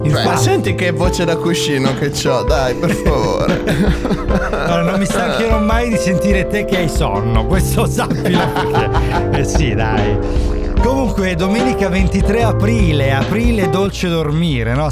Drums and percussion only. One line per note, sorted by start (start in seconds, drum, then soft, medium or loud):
1.04 kick medium
1.04 closed hi-hat medium
1.31 closed hi-hat soft
1.45 closed hi-hat medium
1.70 closed hi-hat soft
1.85 snare loud
1.85 closed hi-hat medium
2.09 closed hi-hat soft
2.25 closed hi-hat medium
2.48 kick medium
2.53 closed hi-hat soft
2.66 closed hi-hat medium
2.91 closed hi-hat soft
3.06 kick medium
3.06 closed hi-hat medium
3.30 closed hi-hat soft
3.48 snare medium
3.48 closed hi-hat medium
3.73 closed hi-hat soft
3.87 kick medium
3.87 closed hi-hat medium
4.14 closed hi-hat soft
4.29 kick medium
4.29 closed hi-hat medium
4.55 closed hi-hat soft
4.69 closed hi-hat medium
4.94 closed hi-hat soft
5.09 snare loud
5.09 closed hi-hat medium
5.34 closed hi-hat soft
5.50 kick medium
5.50 closed hi-hat medium
5.72 kick medium
5.77 closed hi-hat soft
5.90 closed hi-hat medium
6.15 closed hi-hat soft
6.31 kick medium
6.31 closed hi-hat medium
6.54 closed hi-hat soft
6.72 snare loud
6.72 closed hi-hat medium
6.95 kick medium
6.95 closed hi-hat soft
7.15 closed hi-hat medium
7.35 kick medium
7.35 closed hi-hat soft
7.53 kick medium
7.53 closed hi-hat medium
7.80 closed hi-hat soft
7.94 closed hi-hat medium
8.18 closed hi-hat soft
8.34 snare loud
8.34 closed hi-hat medium
8.58 closed hi-hat soft
8.74 closed hi-hat medium
8.96 kick medium
9.01 closed hi-hat soft
9.15 closed hi-hat medium
9.40 closed hi-hat soft
9.55 kick medium
9.55 closed hi-hat medium
9.79 closed hi-hat soft
9.97 snare medium
9.97 closed hi-hat medium
10.21 closed hi-hat soft
10.36 kick medium
10.36 closed hi-hat medium
10.63 closed hi-hat soft
10.77 kick medium
10.77 closed hi-hat medium
11.04 closed hi-hat soft
11.18 closed hi-hat medium
11.43 closed hi-hat soft
11.58 snare loud
11.58 closed hi-hat medium
11.82 closed hi-hat soft
11.98 kick medium
11.98 closed hi-hat medium
12.21 kick medium
12.26 closed hi-hat soft
12.39 closed hi-hat medium
12.64 closed hi-hat soft
12.79 kick medium
12.79 closed hi-hat medium
13.03 closed hi-hat soft
13.21 snare medium
13.21 closed hi-hat medium
13.44 kick medium
13.44 closed hi-hat soft
13.64 closed hi-hat medium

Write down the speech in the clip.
Cioè, Ma senti che voce da cuscino che ho, dai, per favore. Allora, non mi stancherò mai di sentire te che hai sonno, questo sappilo perché. Eh sì, dai. Comunque, domenica 23 aprile, aprile dolce dormire, no?